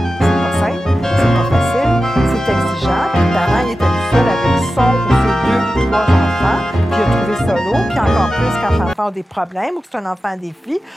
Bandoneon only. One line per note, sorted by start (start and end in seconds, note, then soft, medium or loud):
0.04 0.19 G5 medium
0.20 0.66 G#4 medium
0.20 0.66 C#5 medium
0.20 0.54 F5 medium
0.53 0.61 D#5 medium
0.70 0.85 C#5 medium
0.85 0.93 D#5 medium
1.02 1.48 C5 medium
1.02 1.48 C#5 medium
1.02 1.32 F5 medium
1.35 1.42 D#5 medium
1.51 1.97 F4 medium
1.51 1.85 C#5 medium
1.84 1.99 F5 medium
2.01 2.33 C5 medium
2.01 2.33 E5 medium
2.01 2.31 G5 medium
2.33 2.79 C5 medium
2.33 2.64 E5 medium
2.33 2.63 G5 medium
2.65 2.73 E5 medium
2.83 3.13 E4 medium
2.83 3.13 G4 medium
2.83 3.16 C5 medium
3.15 3.61 G#4 medium
3.15 3.61 C5 medium
3.15 3.22 D#5 medium
3.31 3.46 F5 medium
3.47 3.64 G#5 medium
3.64 3.71 C6 medium
3.80 4.11 G#4 medium
3.80 4.11 C5 medium
3.80 4.13 D#5 medium
4.13 4.58 A#4 medium
4.13 4.58 C#5 medium
4.13 4.20 G5 medium
4.28 4.45 G#5 medium
4.45 4.61 A#5 medium
4.62 4.69 C6 medium
4.78 5.09 F4 medium
4.78 5.11 C5 medium
5.10 5.56 G4 medium
5.10 5.26 A#4 medium
5.10 5.26 E5 medium
5.26 5.72 A#4 medium
5.26 5.73 E5 medium
5.26 5.60 G5 medium
5.59 5.76 A#5 medium
5.77 5.84 C6 medium
5.92 6.70 G#4 medium
5.92 6.70 C5 medium
5.92 6.70 F5 medium
6.91 7.37 F4 medium
6.91 7.37 G#4 medium
6.91 7.29 C#5 medium
7.32 7.40 D#5 medium
7.38 7.42 F5 medium
7.47 7.51 G#5 medium
7.56 7.71 A#5 medium
7.74 7.88 G#5 medium
7.89 7.97 F5 medium
8.06 8.31 D#5 medium
8.06 8.28 G#5 medium
8.31 8.76 A#4 medium
8.31 8.68 D#5 medium
8.31 8.53 F#5 medium
8.54 8.61 F5 medium
8.70 8.77 D#5 medium
8.86 8.93 F#4 medium
8.86 8.93 G#4 medium
8.86 8.93 C#5 medium